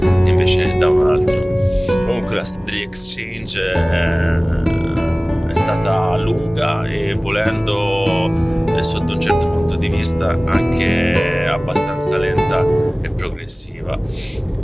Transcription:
nylon-string guitar
0.02 F#2 F#3 A3 F#4
0.07 C#4
0.36 C#4
0.65 F#4
1.00 A3
1.28 C#5
1.89 F#3 B4
2.23 D4
3.74 E2 A4
4.07 E4
4.66 E4
4.97 E2 E4
5.29 D4
5.56 A2 E3 A3 A4
5.60 C#4
5.89 C#4
7.45 A2 E4
8.06 E3 E4
8.37 B3
8.68 E2 A4
9.00 B3
9.29 E2 G#4
9.92 E3
10.52 B2 E4
10.86 G#3
11.15 D3 B4
11.75 D4 A4
12.06 F#4
12.36 A2 A4
12.69 F#4

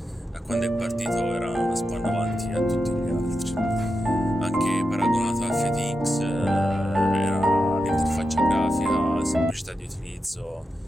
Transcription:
grand piano
0.49 A#2 D5
1.06 F3 A#3 F4 F5
1.55 F3 A#3 F4 G5
2.04 A2 F5
2.55 F3 C4 F4 C5
3.09 F3 C4 F4
3.57 A2 F5
4.05 F3 C4 D#4 A5
4.54 F3 C4 D#4 C6
5.02 A#2 A#5
5.50 D3 A#3 D4 F5
6.00 D3 A#3 D4
6.42 G2
6.47 G5
6.95 G3 A#3 D4 A5
7.43 G3 A#3 D4 A#5
7.89 D#2 G5
8.37 G3 C4 D#4 A#5
8.86 G3 C4 D#4 C6
9.33 E2 E5

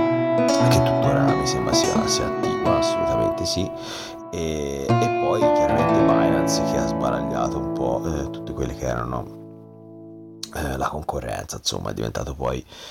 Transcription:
steel-string acoustic guitar
Already playing: A2 E4
0.38 B3
0.48 C#4
0.60 B2
1.04 C#3
1.28 D3 F#4
1.72 E4
1.83 F#4
1.95 A3 F#4
2.43 F#4
2.65 A2 E4
4.89 A#2 F4
5.41 D4
5.69 A2
5.78 E3
5.89 A3
5.99 C#4
6.08 E4

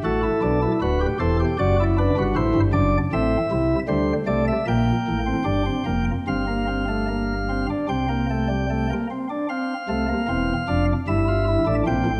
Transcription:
pipe organ
0.04 A1 A2 F#4 A4
0.23 E4
0.42 B1 B2 D4
0.62 E4
0.82 D1 D2 F#4 B4
1.01 G4
1.20 E1 E2 A4 C5
1.40 G4
1.59 F#1 F#2 F#4 D5
1.80 E4
1.98 D4 B4
2.17 G1 G2 F#4
2.36 A1 A2 E4 C5
2.55 G1 G2
2.73 F#1 F#2 D4 D5
3.13 A1 A2 C4 E5
3.51 C2 C3 E4
3.88 D2 D3 G3 C5
4.26 C2 C3 A3 D5
4.48 E5
4.67 A#1 A#2 A#3 G5
5.08 A1 A2
5.26 C4
5.44 G1 G2 D4
5.66 C4
5.86 F1 F2 A#3
6.27 G1 G2 C4 F5
6.47 A#3
6.67 C4
6.88 A3
7.08 A#3
7.49 C4
7.70 D4
7.89 C2 C3 C4 G5
8.09 A#3
8.30 A3
8.48 G3
8.70 A3
8.90 A#3
9.11 C4
9.30 D4
9.49 C4 F5
9.89 C2 C3 A3
10.09 A#3
10.28 E1 E2 C4
10.68 F1 F2 D4
11.08 G1 G2 E4 E5
11.28 F4
11.48 E4
11.66 A1 A2 D4
11.86 A#1 A#2 C4 G5
12.06 A1 A2

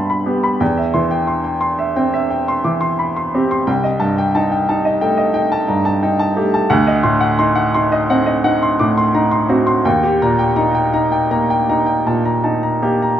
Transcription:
upright piano
Already playing: C2 G2 B3 E5 G5 A5 B5 C6
0.10 B5
0.26 B3 G4
0.44 B5
0.60 E2 G5
0.77 E5
0.94 E3 C6
1.11 G5
1.27 C6
1.44 G5
1.61 C6
1.79 E5
1.96 C4 G5
2.14 E5
2.31 G5
2.48 C6
2.64 E3 D6
2.81 C6
2.99 B5
3.16 C6
3.35 C4 G4
3.51 C6
3.67 C2 G5
3.84 D#5
4.00 G2 A5
4.18 G5
4.35 D#4 A5
4.52 G5
4.69 D#4 A5
4.85 D#5
5.01 A3 G5
5.17 D#5
5.34 D#4 G5
5.52 A5
5.68 G2 A#5
5.85 A5
6.03 D#4 G5
6.19 A5
6.36 A3 G4
6.54 A5
6.70 D2 F#5
6.87 D#5
7.03 A2 C6
7.21 F#5
7.39 D#4 C6
7.55 F#5
7.74 D#4 C6
7.92 D#5
8.10 C4 F#5
8.26 D#5
8.44 D#4 F#5
8.63 C6
8.79 A2 D6
8.98 C6
9.15 D#4 A#5
9.31 C6
9.49 C4 F#4
9.67 C6
9.85 D#2 G5
10.03 G4
10.22 A#2 A#5
10.39 G5
10.56 D#4 A#5
10.75 G5
10.94 D#4 A#5
11.12 G5
11.31 A#3 A#5
11.50 G5
11.69 D#4 A#5
11.86 G5
12.07 A#2 A5
12.25 A#5
12.44 D#4 A5
12.63 A#5
12.82 A#3 G4
13.02 A#5

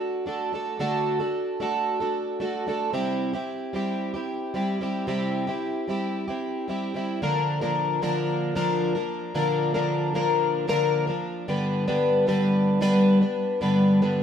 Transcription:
twelve-string acoustic guitar
Already playing: D4 F#4 A4
0.26 A3 D4 F#4 A4
0.53 A3 D4 F#4 A4
0.79 D3 A3 D4 F#4 A4
1.20 D4 F#4 A4
1.60 A3 D4 F#4 A4
2.00 D4 F#4 A4
2.40 A3 D4 F#4 A4
2.67 A3 D4 F#4 A4
2.93 C3 G3 C4 E4 G4
3.33 C4 E4 G4
3.73 G3 C4 E4 G4
4.14 C4 E4 G4
4.54 G3 C4 E4 G4
4.81 G3 C4 E4 G4
5.07 C3 G3 C4 E4 G4
5.47 C4 E4 G4
5.88 G3 C4 E4 G4
6.28 C4 E4 G4
6.68 G3 C4 E4 G4
6.94 G3 C4 E4 G4
7.22 A#2 D3 F3 A#3 D4 A#4
7.61 A#2 D3 F3 A#3 D4 A#4
8.02 A#2 D3 F3 A#3 D4 A#4
8.55 A#2 D3 F3 A#3 D4 A#4
8.95 F3 A#3 D4 A#4
9.34 A#2 D3 F3 A#3 D4 A#4
9.74 A#2 D3 F3 A#3 D4 A#4
10.14 A#2 D3 F3 A#3 D4 A#4
10.68 A#2 D3 F3 A#3 D4 A#4
11.07 F3 A#3 D4 A#4
11.48 G2 D3 G3 B3 D4 B4
11.88 G2 D3 G3 B3 D4 B4
12.27 G2 D3 G3 B3 D4 B4
12.81 G2 D3 G3 B3 D4 B4
13.21 G3 B3 D4 B4
13.61 G2 D3 G3 B3 D4 B4
14.02 G2 D3 G3 B3 D4 B4

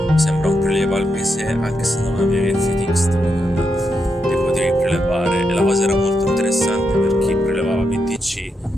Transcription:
steel-string acoustic guitar
Already playing: A#4
0.09 D#3
0.43 G3
0.79 A#3
1.14 G4
1.47 A#2
1.83 A#3
2.18 G3
2.53 A#3 G4
2.87 F2 F3 C4 G#4
3.23 C4
3.56 F3 G#4
3.91 C4
4.23 C3 C5
4.57 C4
4.91 F3 F4
5.26 A#4
5.59 G3 G4
5.92 D5
6.27 A#3 C5
6.61 A#4
6.94 G3
7.28 D#4
7.62 A#3
7.94 G4

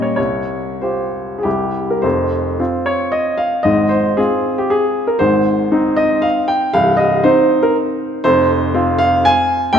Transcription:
grand piano
Already playing: A#2 G3 C#4 G4 D#5
0.02 C#5
0.16 C2 C#5
0.81 F4 G4 C5
1.38 G#4
1.43 C2 G3 E4 G4
1.90 A#4
2.02 F1 F2 C5
2.59 C4 F4
2.86 C#5
3.12 D#5
3.38 F5
3.63 G#1 G#2 D#5
3.89 C5
4.17 C4 F4 G#4
4.58 G4
4.70 G#4
5.07 A#4
5.19 G#1 G#2 C5
5.72 C4 D#4
5.96 D#5
6.22 F5
6.48 G5
6.73 C1 C2 F5
6.97 D#5
7.24 C4 D#4 C5
7.63 A#4
8.24 F1 F2 C5
8.74 C4 F4
8.99 F5
9.25 G#5
9.73 A#1 A#2 G5

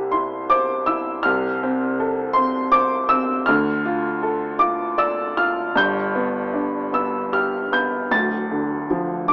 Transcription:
upright piano
Already playing: C2 C3 E4 G4 E6
0.12 E4 C6
0.50 C5 D6
0.87 E4 E6
1.23 C2 C3 F6
1.63 C4
2.00 A4
2.34 C4 C6
2.72 C5 D6
3.09 C4 E6
3.46 D2 D3 F6
3.85 F4
4.23 A4
4.59 F4 D6
4.98 D5 E6
5.37 F4 F6
5.75 G1 G2 G6
6.15 B3
6.54 D4
6.92 B3 E6
7.32 G4 F6
7.72 B3 G6
8.11 D1 D2 A6
8.51 D3
8.91 F3
9.28 D3 D6

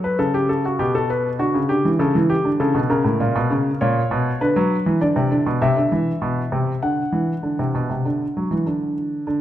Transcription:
grand piano
Already playing: F#3
0.04 B4
0.19 C#3 A4
0.34 G4
0.49 A4
0.66 F#4
0.79 B2 G4
0.95 A4
1.10 B4
1.39 D3 F#4
1.54 C#3
1.69 D3 G4
1.85 E3
1.99 C#3 A4
2.15 E3
2.30 G4
2.45 D3
2.60 C#3 A4
2.75 B2
2.90 C#3 A#4
3.04 A2
3.20 A#2
3.35 B2
3.50 C#3
3.81 A#2 C#5
4.11 B2
4.41 D3 B4
4.56 F#3
4.86 E3
5.01 D3 D5
5.16 C3
5.31 D3
5.46 B2
5.62 C3 E5
5.77 D3
5.92 E3
6.22 B2
6.52 C3
6.82 D3 F#5
7.12 E3
7.43 D3
7.59 C3
7.75 B2
7.90 C3
8.05 D3
8.37 F#3
8.51 E3
8.66 D3
9.27 D3

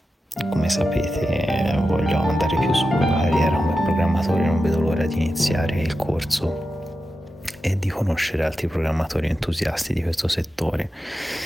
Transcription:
grand piano
0.36 G2 F5
0.56 D#5
0.75 D3 D4 A#4 D5
0.86 F5
1.14 D3 D4 A#4 D#5
1.22 D5
1.49 G2 G5
1.68 F5
1.89 D3 D4 A#4
2.06 G5
2.24 D3 D4 A#4 A5
2.40 A#5
2.57 C2 D#3 C4 G4 A5
2.73 G5
2.91 D2 D3 A#3 G4 F5
3.02 G5
3.32 D2 D3 C4 F#4 A#5
3.54 A5
3.77 G2 A5
4.29 D3 A#3 G4 G5
4.86 D3 A#3 G4
5.40 G1 D2
6.40 G4 A#4
6.44 D5

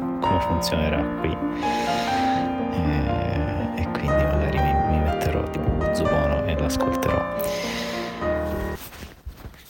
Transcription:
grand piano
Already playing: G#1 G#2 F3 C4 F4 C6
0.02 F3
0.23 A#1 A#5
0.49 F3
0.73 A#3
0.96 D4
1.18 F4
1.41 D4
1.63 A#3 G#5
1.87 F3 F5
2.08 F2 G5
2.35 F3
2.59 A#3
2.85 D4
3.07 F4 F5
3.36 D4
3.60 A#3
3.86 F3
4.08 D#1 D#2 D#5
4.36 G3
4.57 A#3 G5
4.84 D#4
5.08 G4 F5
5.35 D#4
5.59 A#3
5.81 G3 D#5
6.05 G#1 D5
6.31 G#3
6.57 C4
6.80 F4 C5
7.08 A#1 D5
7.37 G#3
7.63 A#3
7.93 F4
8.21 D#1 D#2 D#5
8.53 G3

